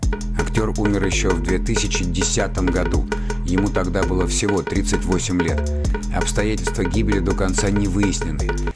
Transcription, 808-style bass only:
X:1
M:4/4
L:1/8
Q:"Swing 16ths" 1/4=165
K:Em
V:1 name="808-style bass" clef=bass
E,,,6 G,,,2 | E,,,6 G,,,2 | E,,,6 G,,,2 | z2 E,,,3 z D,,2 |
E,,,6 G,,,2 | E,,,6 G,,,2 |]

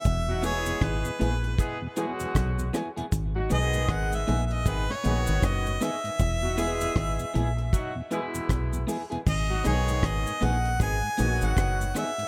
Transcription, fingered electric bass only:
X:1
M:4/4
L:1/16
Q:"Swing 16ths" 1/4=78
K:G#m
V:1 name="Fingered electric bass" clef=bass
E,,,4 G,,, z A,,,2 z4 B,,,2 z2 | G,,,2 B,,,2 G,,,2 A,,,2 G,,, z A,,, G,,, F,,,2 z2 | E,,,4 G,,, z A,,,2 z4 B,,,2 z2 | G,,,2 B,,,2 G,,, z A,,,2 G,,, z A,,, G,,, F,,,2 z2 |]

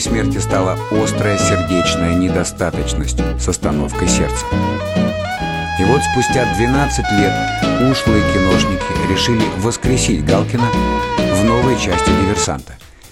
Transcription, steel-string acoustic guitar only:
X:1
M:4/4
L:1/8
Q:"Swing" 1/4=135
K:A
V:1 name="Steel-string acoustic guitar"
[C,E,A,CG] z [C,E,A,CG] z [C,E,A,CG] z [C,E,A,CG] z | [E,B,DG] z [E,B,DG] z [E,B,DG] z [E,B,DG] z | [B,,F,A,^DF] z [B,,F,A,DF] z [B,,F,A,DF] z [B,,F,A,DF] z | [E,B,DG] z [E,B,DG] z [E,B,DG] z [E,B,DG] z |
[C,E,A,CG] z [C,E,A,CG] z [C,E,A,CG] z [C,E,A,CG] z | [E,B,DG] z [E,B,DG] z [E,B,DG] z [E,B,DG] z | [B,,F,A,^DF] z [B,,F,A,DF] z [B,,F,A,DF] z [B,,F,A,DF] z |]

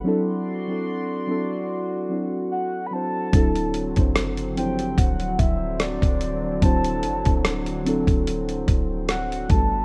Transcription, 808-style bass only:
X:1
M:4/4
L:1/16
Q:"Swing 16ths" 1/4=73
K:Dmix
V:1 name="808-style bass" clef=bass
z16 | D,,,3 F,,,4- F,,, D,,,2 D,,,3 D,,,3 | D,,,2 F,,, D,,,4 D,,,3 D,,,4 G,,,2 |]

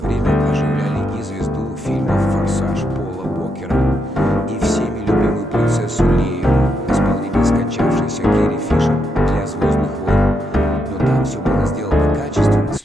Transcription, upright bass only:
X:1
M:4/4
L:1/16
Q:1/4=132
K:C
V:1 name="Upright bass" clef=bass
G,,,3/2 z/2 D,,4- D,,3/2 z/2 G,,,3/2 z2 z/2 D,,3/2 z2 z/2 | C,,3/2 z/2 G,,,4- G,,,3/2 z/2 C,,3/2 z2 z/2 G,,,3/2 z2 z/2 | [K:Cm] C,,3/2 z2 z/2 G,,,3/2 z2 z/2 D,,3/2 z2 z/2 A,,,3/2 z2 z/2 | B,,,3/2 z2 z/2 F,,,3/2 z2 z/2 C,,3/2 z2 z/2 G,,,3/2 z2 z/2 |
B,,,3/2 z2 z/2 B,,,3/2 z2 z/2 A,,,3/2 z2 z/2 E,,3/2 z2 z/2 | G,,,3/2 z2 z/2 D,,3/2 z2 z/2 G,,,3/2 z2 z/2 D,,3/2 z2 z/2 | C,,3/2 z2 z/2 G,,,3/2 z2 z/2 D,,3/2 z2 z/2 A,,,3/2 z C,,/2 _D,,/2 z/2 |]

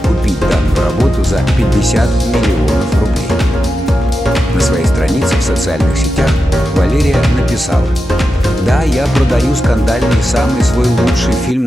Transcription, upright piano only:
X:1
M:4/4
L:1/16
Q:"Swing 16ths" 1/4=125
K:Bbdor
V:1 name="Upright piano"
[F,EFAc] z2 [F,EFAc] z2 [F,EFAc] z [F,EFAe] z4 [F,EFAc] z2 | [B,FABd] z2 [B,FABd] z2 [B,FABd] z [B,FABe] z2 [B,FABd]2 [B,FABd] z2 | [B,FABd] z2 [B,FABd] z2 [B,FABd] z [B,FABe] z2 [B,FABd]2 [B,FABd] z2 | [E,EGBd] z2 [E,EGBd] z2 [E,EGBd] z [E,EGBe] z2 [E,EGBd]2 [F,EGBd] z2 |
[F,EFAc] z2 [F,EFAc] z2 [F,EFAc] z [F,EFAe] z4 [F,EFAc] z2 | [B,FABd] z2 [B,FABd] z2 [B,FABd] z [B,FABe] z2 [B,FABd]2 [B,FABd] z2 |]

